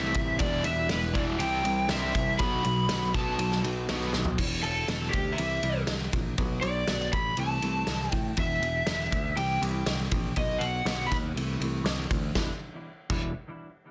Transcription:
Already playing: C2 A2 C3 E3 A3 C4 E4 E5
0.14 C2 A2 E3 C4 E4, kick, ride
0.19 A3
0.39 E1 E2 B2 E3 G3 D4 D5, kick, ride
0.43 E4
0.64 E1 E2 B2 G3 D4 E4 E5, ride
0.68 E3
0.89 E1 E2 B2 E3 G3 D4 B4, snare, ride
0.93 E4
1.13 E1 E2 B2 E3 D5, kick, ride
1.38 C2 C3 G3 C4 G5, ride
1.42 E3 G3 C4 E4
1.63 C2 C3 G3 C4 E4, ride
1.68 G3
1.88 C2 C3 E3 G3 C4 E5, snare, ride
1.92 E4
2.14 C2 C3 G3 C4 E4, kick, ride
2.38 B1 B2 F#3 B3 D#4 B5, kick, ride
2.42 F#4
2.63 B1 B2 F#3 B3 D#4 F#4, ride
2.88 B1 B2 F#3 B3 D#4 F#4, snare, ride
3.14 B2 F#3 B3 A5, kick, ride
3.38 B1 B2 F#3, ride
3.52 snare
3.62 B1 B2 F#3 B3 D#4 F#4, ride
3.88 B1 B2 F#3 B3 D#4 F#4, snare, ride
4.13 B1 B2 F#3 B3 D#4 F#4, snare
4.25 floor tom
4.38 E1 E2 B2 E3, kick, crash
4.62 E1 E2 B2 A4, ride
4.88 E1 E2 B2 E3, snare, ride
5.09 G4
5.13 D2, kick, ride
5.32 E5
5.38 C2 C3 E3 G3, ride
5.62 C2 C3 E3 G3, ride
5.87 C2 E3, snare, ride
6.13 A#1 C3 E3, kick, ride
6.38 B1 B2 F#3 B3, kick, ride
6.61 B1 B2 F#3 D5, ride
6.88 B1 B2 F#3 B3, snare, ride
7.13 A1 B2 F#3 B5, kick, ride
7.37 C2 C3 E3 A3 A5, ride
7.62 C2 C3 E3 A3, ride
7.87 C2 C3 E3, snare, ride
8.11 A2 C3 E3 G5, kick, ride
8.37 E1 E2 B2 E3 E5, kick, ride
8.60 E1 E2 B2, ride
8.86 E1 E2 B2 E3, snare, ride
9.12 D2 E2 B2, kick, ride
9.36 C2 C3 E3 G3 G5, ride
9.61 C2 C3 E3 G3, ride
9.86 C2 E3, snare, ride
10.11 A#1 C3 E3, kick, ride
10.36 B1 B2 F#3 B3 D#5, kick, ride
10.58 B1 B2 F#3 F#5, ride
10.85 B1 B2 F#3 B3, snare, ride
11.07 B5
11.12 D#2 B2 F#3, kick, snare, ride
11.35 C2 C3 E3 A3, ride
11.60 C2 C3 E3 A3, ride
11.84 C2 C3 E3, snare, ride
12.11 D2 C3 E3, kick, ride
12.35 E1 E2 B2 E3 G3 D4 E4, kick, snare
13.10 E1 E2 B2 E3 G3 D4 E4, kick, crash

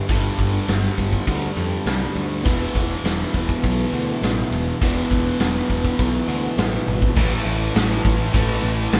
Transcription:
0.08 G1 G2 D3 G3, kick, ride
0.38 G1, kick, ride
0.68 G1, snare, ride
0.98 G1, kick, ride
1.13 kick
1.27 D2, kick, ride
1.56 F2, ride
1.86 C2, snare, ride
2.15 D2, ride
2.43 E1 E2 B2 E3, kick, ride
2.75 E1, kick, ride
3.04 E1, snare, ride
3.34 E1, kick, ride
3.49 kick
3.64 B1, kick, ride
3.93 D2, ride
4.22 A1, snare, ride
4.51 E1, ride
4.81 E1 E2 B2 E3, kick, ride
5.11 E1, kick, ride
5.40 E1, snare, ride
5.70 E1, kick, ride
5.85 kick
5.99 B1, kick, ride
6.28 D2, ride
6.57 A1, snare, ride
6.87 G#1, high tom
7.02 kick
7.16 A1 A2 E3 A3, kick, crash
7.46 A1
7.75 A1, snare, crash
8.05 A1, kick
8.32 A1 A2 E3 A3, kick, crash
8.63 A1
8.93 A1, snare, crash

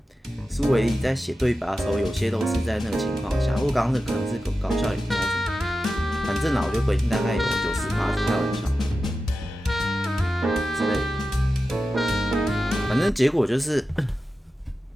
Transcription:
0.24 A#1, ride
0.37 G#1
0.50 F1
0.62 C2 A#3 D#4 G#4 C5, hi-hat pedal, ride
0.88 snare, ride
1.02 F2
1.40 D#2, ride
1.64 muted upright bass stroke
1.78 F2 C#4 G4 C5 D#5, hi-hat pedal, ride
1.91 D#2, snare
2.03 A#1, snare
2.16 G2, hi-hat pedal, ride
2.41 C4 F4 A#4 C#5, ride
2.54 D#2, ride
2.79 snare
2.92 C#2 A#3 D#4 G#4 C5, hi-hat pedal, ride
3.17 ride
3.30 C2 C#4 G4 C5 D#5, ride
3.56 snare
3.69 A#1, ride
3.94 snare
4.07 G#1 A#3 D#4 G#4 C5, hi-hat pedal, ride
4.45 G1, ride
4.69 A#3 D#4 G#4 D#5, snare
4.83 A#1, ride
4.97 snare
5.10 A#4, snare
5.21 F#2, hi-hat pedal, ride
5.46 D#4, kick, ride
5.60 F2 F4, ride
5.84 G4, snare, ride
5.97 D#2
6.11 snare
6.23 snare
6.36 C#2, ride
6.60 snare
6.74 C2, hi-hat pedal, ride
6.99 ride
7.12 A#1 G#3 C#4 G4 A#4, snare, ride
7.37 A#4, kick
7.51 G1, hi-hat pedal, ride
7.76 D#4, kick, ride
7.89 G#1 F4, ride
8.17 G4
8.27 A#1 A#3 D#4 G#4 C5, ride
8.52 snare
8.65 C#2, hi-hat pedal
8.79 snare
8.91 floor tom
9.03 D#2, snare
9.28 muted upright bass stroke, kick, crash
9.42 F2
9.65 A#4, kick, ride
9.79 G2, hi-hat pedal
10.04 D#4, ride
10.18 F2 F4, ride
10.42 A#3 D#4 G4 G#4 C5
10.56 D#2, ride
10.80 A#3 D#4 G#4 C5
10.94 C#2, ride
11.19 snare
11.32 C2, hi-hat pedal, ride
11.56 ride
11.70 A#1 B3 E4 A4 C#5, ride
11.94 A#3 D#4 G#4 A#4 C5
12.08 G1, hi-hat pedal, ride
12.31 A#3 D#4 G#4 D#5, ride
12.47 G#1 F4, ride
12.71 G4, snare, ride
12.85 A#1

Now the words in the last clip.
书为例，在写对白的时候，有些都是在那个情况下，或刚刚这可能是搞搞笑影片或什么，反正啊，我觉得本性大概有九十趴是开玩笑之类的，反正结果就是。